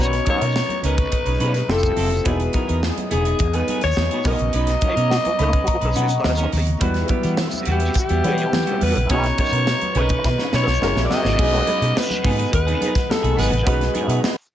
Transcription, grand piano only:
Already playing: B3 C#4
0.00 D#4 F#4 A#5
1.69 C4 E4 F4 G4 A4
2.25 B3 D#4 E4 F#4 G#4
4.24 B3 C#4 D#4 F#4 A#4
5.39 B5
5.67 A#5
5.96 F#5
6.25 D#5
6.81 G3 B3 E4 F#4 B4
8.24 G3 B3 E4 C#5 F#5
9.10 B3 C#4 D#4 F#4 G#4
9.18 A#5
10.81 G#3 C#4 E4 F#4 A#4
11.38 G#3 C#4 D#4 F#4 B4
13.65 G#3 C#4 D#4 F#4 B4

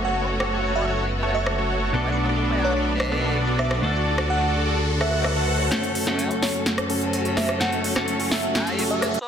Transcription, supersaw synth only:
0.05 F#4 A4 C#5
0.40 F#4 A4 C#5
0.87 F#4 A4 C#5
1.23 F#4 A4 C#5
1.58 F#4 A4 C#5
1.94 B3 D4 F#4 A4 D5
2.29 B3 D4 F#4 A4 D5
2.76 B3 D4 F#4 A4 D5
3.12 B3 D4 F#4 A4 D5
3.47 B3 D4 F#4 A4 D5
3.83 F#4 A4 D5
4.18 F#4 A4 D5
4.65 F#4 A4 D5
5.01 F#4 A4 F#5
5.36 F#4 A4 F#5
5.72 C#4 F#4
6.07 C#4 F#4 A4
6.54 C#4 F#4 A4
6.90 C#4 F#4 A4
7.25 C#4 F#4 A4
7.61 C#4 F#4 A4
7.96 C#4 F#4 A4
8.43 C#4 F#4 A4
8.79 C#4 F#4 A4
9.14 C#4 F#4 A4

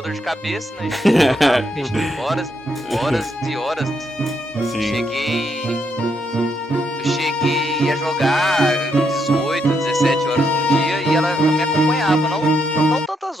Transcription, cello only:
0.05 G#2
0.43 G#2
0.79 G#2
1.17 G#2
1.54 G#2
1.91 G#2
2.30 C3
2.66 C3
3.01 C3
3.42 C3
3.81 C3
4.19 C3
4.55 A#2
4.91 A#2
5.27 A#2
5.64 A#2
5.98 A#2
6.33 A#2
6.70 C#3
7.05 C#3
7.41 C#3
7.80 C#3
8.20 C#3
8.59 C#3
8.93 C#3
9.29 C#3
9.64 C#3
10.00 C#3
10.36 C#3
10.70 C#3
11.05 D#3
11.38 D#3
11.74 D#3
12.08 D#3
12.42 D#3
12.76 D#3

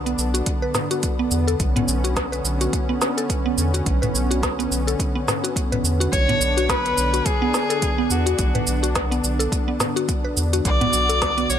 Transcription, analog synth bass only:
Already playing: B1
0.18 B1
1.31 E2
1.60 B1
1.88 B1
2.44 B1
3.58 E2
3.86 B1
4.14 B1
4.71 B1
5.84 E2
6.13 B1
6.41 B1
6.98 B1
8.11 E2
8.39 B1
8.67 B1
9.24 B1
10.37 E2
10.65 B1
10.94 B1
11.50 B1

